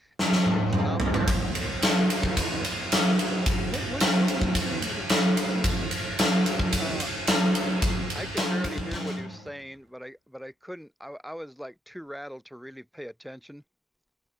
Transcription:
0.19 snare
0.32 snare
0.46 high tom
0.73 mid tom
1.00 floor tom
1.14 floor tom
1.27 kick, ride
1.55 ride
1.82 snare, ride
2.10 ride
2.23 kick
2.37 kick, ride
2.64 ride
2.92 snare, ride
3.19 ride
3.46 kick, ride
3.73 ride
4.00 snare, ride
4.28 ride
4.42 kick
4.55 kick, ride
4.82 ride
5.09 snare, ride
5.37 ride
5.64 kick, ride
5.91 ride
6.19 snare, ride
6.46 ride
6.59 kick
6.72 kick, ride
7.00 ride
7.27 snare, ride
7.55 ride
7.82 kick, ride
8.10 ride
8.37 snare, ride
8.64 kick, ride
8.78 kick
8.91 kick, snare
9.06 snare
9.19 high tom
9.33 high tom
9.46 mid tom
9.60 mid tom
9.74 floor tom
9.88 floor tom

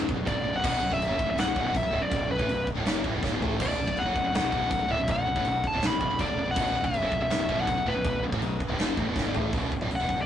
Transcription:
0.00 F#2
0.08 B0 B1 F#2, kick
0.17 B0 B1 F#2
0.26 G1 G2 D3 D5, kick, china
0.36 B0 B1 F#2
0.45 B0 B1 F#2
0.54 B0 B1 F#2 F#5
0.63 B0 B1 F#2 B2, kick, crash, china
0.82 B0 B1 F#2
0.92 B0 B1 F#2 E5, kick
1.02 china
1.09 F#1 F#2 C#3
1.19 B0 B1 F#2, kick
1.27 B0 B1 F#2 E5
1.38 B0 B1 F#2 F#5, snare, china
1.46 B0 B1 F#2
1.56 B0 B1 F#2 B2, kick
1.67 F#5
1.74 B0 B1 F#2 E5, kick, china
1.83 B0 B1 F#2
1.92 D1 D2 A2
2.02 B0 B1 F#2 D5
2.11 B0 B1 F#2, kick, china
2.29 B0 B1 F#2 B4
2.38 A1 A2 E3, kick
2.49 B0 B1 F#2, china
2.67 kick
2.75 D1 D2 A2
2.85 F#1 F#2 C#3 F#3, snare, china
3.04 A1 A2 E3, kick
3.13 E1 E2 B2
3.22 F#1 F#2 C#3, kick, snare
3.31 G1 G2 D3
3.40 A1 A2 E3 A3, floor tom
3.59 B0 B1 F#2 B2 D5, kick, crash, china
3.78 B0 B1 F#2
3.86 B0 B1 F#2, kick
3.97 F#5, china
4.05 F#1 F#2 C#3
4.15 B0 B1 F#2, kick
4.25 B0 B1 F#2
4.34 B0 B1 F#2 F#5, snare, china
4.42 B0 B1 F#2
4.51 B0 B1 F#2 B2, kick
4.69 B0 B1 F#2, kick, china
4.79 B0 B1 F#2
4.88 D1 D2 A2 E5
4.99 B0 B1 F#2
5.07 B0 B1 F#2, kick, china
5.12 F#5
5.26 B0 B1 F#2
5.36 A1 A2 E3, kick
5.45 B0 B1 F#2, china
5.64 A5, kick
5.73 D1 D2 A2
5.81 B0 B1 F#2, snare, china
5.86 B5
5.91 B0 B1 F#2
6.01 B0 B1 F#2, kick
6.10 B0 B1 F#2
6.19 G1 G2 D3 D5, kick, china
6.28 B0 B1 F#2
6.37 B0 B1 F#2
6.46 B0 B1 F#2
6.51 B1 F#5
6.55 B0 F#2 B2, kick, crash, china
6.73 B0 B1 F#2
6.84 B0 B1 F#2 E5, kick
6.94 china
7.02 F#1 F#2 C#3
7.12 B0 B1 F#2, kick
7.20 B0 B1 F#2 E5
7.29 B0 B1 F#2, snare, china
7.38 B0 B1 F#2
7.49 B0 B1 F#2 B2, kick
7.60 F#5
7.67 B0 B1 F#2, kick, china
7.76 B0 B1 F#2
7.85 D1 D2 A2 B4
7.94 B0 B1 F#2
8.04 B0 B1 F#2, kick, china
8.22 B0 B1 F#2
8.32 A1 A2 E3, kick
8.41 B0 B1 F#2, china
8.60 kick
8.68 D1 D2 A2
8.78 F#1 F#2 C#3 F#3, snare, china
8.97 A1 A2 E3, kick
9.07 E1 E2 B2
9.16 F#1 F#2 C#3, kick, snare
9.25 G1 G2 D3
9.34 A1 A2 E3 A3, floor tom
9.52 B0 B1 F#2 B2, kick, open hi-hat
9.72 B0 B1 F#2, kick
9.81 D1 D2 A2, kick
9.91 B0 B1 F#2, open hi-hat
9.96 F#5
10.00 E1 E2 B2
10.09 B0 B1 F#2, kick
10.17 B0 B1 F#2
10.21 D5

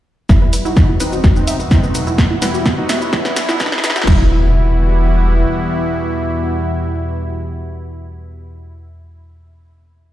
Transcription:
0.29 E1 E2 B2 E3 G3 B3 E4 F#4, kick, snare, riser, shaker
0.42 B4
0.53 B4, open hi-hat, shaker
0.65 D#4 E4 F#4, shaker
0.77 B4, kick, snare, shaker
0.89 E4
1.00 C4 D#4 B4, open hi-hat, shaker
1.12 F#4, shaker
1.24 F#1 F#3 A3 F#4, kick, snare, shaker
1.36 C4 D#4 B4, shaker
1.47 E5, open hi-hat, shaker
1.60 B4, shaker
1.71 C4 D#4 E4, kick, snare, shaker
1.83 B4, shaker
1.95 B4, open hi-hat, shaker
2.07 E4, shaker
2.18 E1 E3 G3 B3 B4, kick, snare, shaker
2.31 E4
2.42 G3 E4 B4, snare, open hi-hat, shaker
2.54 F#4, shaker
2.66 G4, kick, snare, shaker
2.78 D#4 F#4 B4
2.89 E5, snare, open hi-hat, shaker
3.01 B3 E4 B4, shaker
3.13 B1 F#3 E4, kick, snare, shaker
3.25 B4, snare, shaker
3.36 B4, snare, open hi-hat, shaker
3.49 E4, snare, shaker
3.60 B4, kick, snare, shaker
3.66 snare
3.72 E4, snare, shaker
3.78 snare
3.84 B4, snare, open hi-hat, shaker
3.90 snare
3.96 F#4, snare, shaker
4.02 snare
4.07 E1 E2 B2 E3 G3 B3 E4 F#4, kick, snare, crash, impact

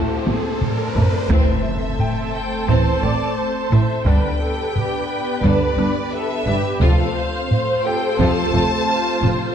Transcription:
Already playing: A3 C4 E4 A4 C5 A5, riser
0.27 A1 A2 A3 C4, taiko high
0.61 D5, taiko low-mid
0.95 A1 A2 A3 E4, taiko low
1.29 A1 A2 E3 A3 C4 A4 C5 E5, taiko, impact
1.99 G5, taiko low-mid
2.34 G5
2.68 A1 A2 E3 A3 C4 C5 A5, taiko
3.02 A1 A2 C4 D5
3.37 C5
3.71 A1 A2 C4 E4 E5, taiko low-mid
4.05 G1 G2 D3 G3 B3 D4 G4 B4 D5 G5, taiko
4.41 A4
4.74 G4, taiko low-mid
5.09 B4
5.43 G1 G2 D3 G3 B3 D4 D5, taiko
5.78 G1 G2 B3 D4
6.12 A4 E5
6.46 G1 G2 D4 G4, taiko low-mid
6.80 F1 F2 F3 A3 C4 F4 A4 C5 F5, taiko
7.15 C5
7.50 C5, taiko low-mid
7.84 G4 A4 G5
8.19 F1 F2 F3 C4 F4 A5, taiko
8.54 F1 F2 A3 F4
8.88 F4
9.22 F1 F2 C4 F4, taiko low-mid

